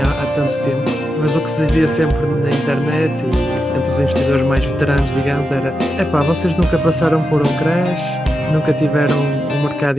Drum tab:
RD |x-x-x-x-|x-x-x-x-|x-x-x-x-|
TB |--x---x-|--x---x-|--x---x-|
SD |--o---o-|--o---o-|--o---o-|
BD |o---oo--|o--oo---|o---o---|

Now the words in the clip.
há, há, tanto tempo, mas o que se dizia sempre na internet e entre os investidores mais veteranos, digamos, era: epá, vocês nunca passaram por um crash, nunca tiveram um mercado